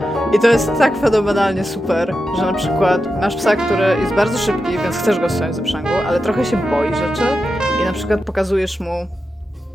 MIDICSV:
0, 0, Header, 1, 3, 480
1, 0, Start_track
1, 0, Key_signature, -5, "minor"
1, 0, Tempo, 265722
1, 912, Time_signature, 4, 2, 24, 8
1, 14858, End_track
2, 0, Start_track
2, 0, Title_t, "Trumpet"
2, 0, Program_c, 0, 56
2, 6225, Note_on_c, 0, 63, 87
2, 6344, Note_off_c, 0, 63, 0
2, 6461, Note_on_c, 0, 65, 99
2, 6931, Note_on_c, 0, 66, 89
2, 6958, Note_off_c, 0, 65, 0
2, 7126, Note_on_c, 0, 68, 91
2, 7153, Note_off_c, 0, 66, 0
2, 7399, Note_off_c, 0, 68, 0
2, 7409, Note_on_c, 0, 70, 87
2, 7877, Note_on_c, 0, 68, 86
2, 7904, Note_off_c, 0, 70, 0
2, 8085, Note_off_c, 0, 68, 0
2, 8096, Note_on_c, 0, 66, 83
2, 8226, Note_off_c, 0, 66, 0
2, 8383, Note_on_c, 0, 65, 79
2, 8475, Note_off_c, 0, 65, 0
2, 8594, Note_on_c, 0, 63, 96
2, 8881, Note_on_c, 0, 65, 83
2, 8908, Note_off_c, 0, 63, 0
2, 9839, Note_off_c, 0, 65, 0
2, 10561, Note_on_c, 0, 68, 102
2, 10986, Note_off_c, 0, 68, 0
2, 11168, Note_on_c, 0, 65, 60
2, 11321, Note_on_c, 0, 66, 79
2, 11348, Note_off_c, 0, 65, 0
2, 11761, Note_off_c, 0, 66, 0
2, 11772, Note_on_c, 0, 65, 80
2, 11980, Note_on_c, 0, 63, 85
2, 12007, Note_off_c, 0, 65, 0
2, 12448, Note_off_c, 0, 63, 0
2, 12486, Note_on_c, 0, 63, 97
2, 12909, Note_off_c, 0, 63, 0
2, 12969, Note_on_c, 0, 68, 96
2, 13437, Note_on_c, 0, 70, 88
2, 13464, Note_off_c, 0, 68, 0
2, 13698, Note_off_c, 0, 70, 0
2, 13728, Note_on_c, 0, 72, 98
2, 14150, Note_off_c, 0, 72, 0
2, 14858, End_track
3, 0, Start_track
3, 0, Title_t, "Upright piano"
3, 0, Program_c, 1, 0
3, 0, Note_on_c, 1, 39, 75
3, 13, Note_on_c, 1, 82, 82
3, 18, Note_on_c, 1, 75, 69
3, 30, Note_on_c, 1, 70, 71
3, 30, Note_on_c, 1, 78, 68
3, 249, Note_off_c, 1, 82, 0
3, 259, Note_off_c, 1, 75, 0
3, 265, Note_off_c, 1, 70, 0
3, 265, Note_off_c, 1, 78, 0
3, 269, Note_on_c, 1, 85, 107
3, 274, Note_on_c, 1, 73, 85
3, 277, Note_on_c, 1, 82, 81
3, 285, Note_on_c, 1, 80, 82
3, 368, Note_off_c, 1, 39, 0
3, 456, Note_on_c, 1, 56, 54
3, 457, Note_on_c, 1, 58, 52
3, 459, Note_on_c, 1, 66, 59
3, 460, Note_on_c, 1, 61, 50
3, 745, Note_off_c, 1, 56, 0
3, 746, Note_off_c, 1, 58, 0
3, 747, Note_off_c, 1, 61, 0
3, 747, Note_off_c, 1, 66, 0
3, 883, Note_off_c, 1, 85, 0
3, 886, Note_off_c, 1, 73, 0
3, 887, Note_off_c, 1, 82, 0
3, 892, Note_off_c, 1, 80, 0
3, 935, Note_on_c, 1, 51, 73
3, 940, Note_on_c, 1, 39, 73
3, 955, Note_on_c, 1, 80, 91
3, 960, Note_on_c, 1, 73, 71
3, 971, Note_on_c, 1, 75, 72
3, 972, Note_on_c, 1, 68, 73
3, 1195, Note_off_c, 1, 75, 0
3, 1207, Note_off_c, 1, 80, 0
3, 1210, Note_off_c, 1, 73, 0
3, 1213, Note_on_c, 1, 70, 74
3, 1213, Note_on_c, 1, 82, 95
3, 1216, Note_off_c, 1, 68, 0
3, 1217, Note_on_c, 1, 78, 75
3, 1222, Note_on_c, 1, 75, 77
3, 1334, Note_off_c, 1, 51, 0
3, 1336, Note_off_c, 1, 39, 0
3, 1384, Note_on_c, 1, 58, 53
3, 1386, Note_on_c, 1, 56, 59
3, 1395, Note_on_c, 1, 66, 64
3, 1400, Note_on_c, 1, 61, 55
3, 1689, Note_off_c, 1, 58, 0
3, 1690, Note_off_c, 1, 56, 0
3, 1695, Note_off_c, 1, 66, 0
3, 1697, Note_off_c, 1, 61, 0
3, 1835, Note_off_c, 1, 70, 0
3, 1835, Note_off_c, 1, 82, 0
3, 1837, Note_off_c, 1, 78, 0
3, 1839, Note_off_c, 1, 75, 0
3, 1871, Note_on_c, 1, 39, 80
3, 2280, Note_off_c, 1, 39, 0
3, 2338, Note_on_c, 1, 56, 54
3, 2339, Note_on_c, 1, 58, 48
3, 2353, Note_on_c, 1, 61, 53
3, 2355, Note_on_c, 1, 66, 66
3, 2646, Note_off_c, 1, 56, 0
3, 2647, Note_off_c, 1, 58, 0
3, 2653, Note_off_c, 1, 61, 0
3, 2655, Note_off_c, 1, 66, 0
3, 2828, Note_on_c, 1, 39, 71
3, 3239, Note_off_c, 1, 39, 0
3, 3310, Note_on_c, 1, 56, 57
3, 3310, Note_on_c, 1, 58, 52
3, 3314, Note_on_c, 1, 61, 52
3, 3320, Note_on_c, 1, 66, 61
3, 3612, Note_off_c, 1, 56, 0
3, 3612, Note_off_c, 1, 58, 0
3, 3614, Note_off_c, 1, 61, 0
3, 3617, Note_off_c, 1, 66, 0
3, 3796, Note_on_c, 1, 39, 76
3, 3828, Note_on_c, 1, 85, 104
3, 4083, Note_off_c, 1, 85, 0
3, 4094, Note_on_c, 1, 82, 105
3, 4203, Note_off_c, 1, 39, 0
3, 4265, Note_on_c, 1, 56, 58
3, 4273, Note_on_c, 1, 58, 51
3, 4273, Note_on_c, 1, 61, 52
3, 4276, Note_off_c, 1, 82, 0
3, 4278, Note_on_c, 1, 66, 67
3, 4300, Note_on_c, 1, 78, 83
3, 4559, Note_off_c, 1, 78, 0
3, 4569, Note_off_c, 1, 56, 0
3, 4573, Note_off_c, 1, 58, 0
3, 4573, Note_off_c, 1, 61, 0
3, 4576, Note_off_c, 1, 66, 0
3, 4586, Note_on_c, 1, 75, 98
3, 4741, Note_on_c, 1, 51, 78
3, 4744, Note_on_c, 1, 39, 74
3, 4762, Note_off_c, 1, 75, 0
3, 4785, Note_on_c, 1, 77, 104
3, 5041, Note_off_c, 1, 77, 0
3, 5059, Note_on_c, 1, 68, 74
3, 5155, Note_off_c, 1, 51, 0
3, 5157, Note_off_c, 1, 39, 0
3, 5229, Note_on_c, 1, 56, 58
3, 5229, Note_on_c, 1, 58, 52
3, 5236, Note_on_c, 1, 61, 54
3, 5238, Note_off_c, 1, 68, 0
3, 5245, Note_on_c, 1, 66, 66
3, 5252, Note_on_c, 1, 73, 80
3, 5514, Note_on_c, 1, 77, 91
3, 5515, Note_off_c, 1, 73, 0
3, 5531, Note_off_c, 1, 56, 0
3, 5531, Note_off_c, 1, 58, 0
3, 5535, Note_off_c, 1, 61, 0
3, 5539, Note_off_c, 1, 66, 0
3, 5692, Note_on_c, 1, 39, 78
3, 5959, Note_off_c, 1, 77, 0
3, 6110, Note_off_c, 1, 39, 0
3, 6171, Note_on_c, 1, 56, 58
3, 6179, Note_on_c, 1, 58, 52
3, 6187, Note_on_c, 1, 61, 51
3, 6191, Note_on_c, 1, 66, 66
3, 6482, Note_off_c, 1, 56, 0
3, 6486, Note_off_c, 1, 58, 0
3, 6490, Note_off_c, 1, 61, 0
3, 6492, Note_off_c, 1, 66, 0
3, 6657, Note_on_c, 1, 34, 67
3, 7073, Note_off_c, 1, 34, 0
3, 7139, Note_on_c, 1, 56, 49
3, 7143, Note_on_c, 1, 60, 50
3, 7145, Note_on_c, 1, 58, 48
3, 7152, Note_on_c, 1, 63, 54
3, 7447, Note_off_c, 1, 56, 0
3, 7449, Note_off_c, 1, 60, 0
3, 7450, Note_off_c, 1, 58, 0
3, 7453, Note_off_c, 1, 63, 0
3, 7628, Note_on_c, 1, 29, 70
3, 8040, Note_off_c, 1, 29, 0
3, 8113, Note_on_c, 1, 56, 50
3, 8120, Note_on_c, 1, 60, 44
3, 8121, Note_on_c, 1, 58, 45
3, 8136, Note_on_c, 1, 63, 57
3, 8414, Note_off_c, 1, 56, 0
3, 8418, Note_off_c, 1, 58, 0
3, 8418, Note_off_c, 1, 60, 0
3, 8426, Note_off_c, 1, 63, 0
3, 8601, Note_on_c, 1, 29, 59
3, 9007, Note_off_c, 1, 29, 0
3, 9059, Note_on_c, 1, 58, 50
3, 9061, Note_on_c, 1, 56, 53
3, 9067, Note_on_c, 1, 60, 45
3, 9075, Note_on_c, 1, 63, 59
3, 9368, Note_off_c, 1, 58, 0
3, 9369, Note_off_c, 1, 56, 0
3, 9372, Note_off_c, 1, 60, 0
3, 9376, Note_off_c, 1, 63, 0
3, 9547, Note_on_c, 1, 29, 68
3, 9558, Note_on_c, 1, 41, 68
3, 9960, Note_off_c, 1, 29, 0
3, 9966, Note_off_c, 1, 41, 0
3, 10033, Note_on_c, 1, 58, 43
3, 10040, Note_on_c, 1, 56, 47
3, 10045, Note_on_c, 1, 63, 59
3, 10051, Note_on_c, 1, 60, 46
3, 10336, Note_off_c, 1, 58, 0
3, 10339, Note_off_c, 1, 56, 0
3, 10341, Note_off_c, 1, 63, 0
3, 10344, Note_off_c, 1, 60, 0
3, 10519, Note_on_c, 1, 29, 66
3, 10927, Note_off_c, 1, 29, 0
3, 10998, Note_on_c, 1, 56, 50
3, 11008, Note_on_c, 1, 58, 48
3, 11016, Note_on_c, 1, 60, 50
3, 11016, Note_on_c, 1, 63, 55
3, 11298, Note_off_c, 1, 56, 0
3, 11303, Note_off_c, 1, 58, 0
3, 11307, Note_off_c, 1, 60, 0
3, 11307, Note_off_c, 1, 63, 0
3, 11469, Note_on_c, 1, 29, 69
3, 11881, Note_off_c, 1, 29, 0
3, 11956, Note_on_c, 1, 58, 49
3, 11964, Note_on_c, 1, 56, 51
3, 11970, Note_on_c, 1, 60, 48
3, 11972, Note_on_c, 1, 63, 60
3, 12257, Note_off_c, 1, 58, 0
3, 12261, Note_off_c, 1, 56, 0
3, 12264, Note_off_c, 1, 60, 0
3, 12265, Note_off_c, 1, 63, 0
3, 12431, Note_on_c, 1, 29, 63
3, 12843, Note_off_c, 1, 29, 0
3, 12926, Note_on_c, 1, 58, 50
3, 12931, Note_on_c, 1, 60, 47
3, 12936, Note_on_c, 1, 56, 53
3, 12936, Note_on_c, 1, 63, 55
3, 13222, Note_off_c, 1, 58, 0
3, 13225, Note_off_c, 1, 60, 0
3, 13227, Note_off_c, 1, 56, 0
3, 13227, Note_off_c, 1, 63, 0
3, 13394, Note_on_c, 1, 29, 70
3, 13804, Note_off_c, 1, 29, 0
3, 13879, Note_on_c, 1, 58, 46
3, 13883, Note_on_c, 1, 56, 48
3, 13895, Note_on_c, 1, 60, 47
3, 13896, Note_on_c, 1, 63, 55
3, 14178, Note_off_c, 1, 58, 0
3, 14180, Note_off_c, 1, 56, 0
3, 14186, Note_off_c, 1, 60, 0
3, 14187, Note_off_c, 1, 63, 0
3, 14345, Note_on_c, 1, 44, 62
3, 14359, Note_on_c, 1, 56, 63
3, 14758, Note_off_c, 1, 44, 0
3, 14766, Note_off_c, 1, 56, 0
3, 14858, End_track
0, 0, End_of_file